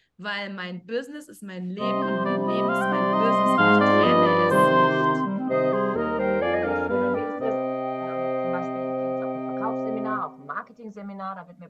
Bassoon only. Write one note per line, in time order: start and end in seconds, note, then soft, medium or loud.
1.81 3.55 C3 soft
3.59 4.06 G#2 medium
4.04 4.54 G2 medium
4.53 5.26 C3 medium
5.50 5.98 C3 soft
5.97 6.44 D#2 soft
6.42 6.89 F2 soft
6.90 7.15 G2 soft
7.41 10.15 C3 soft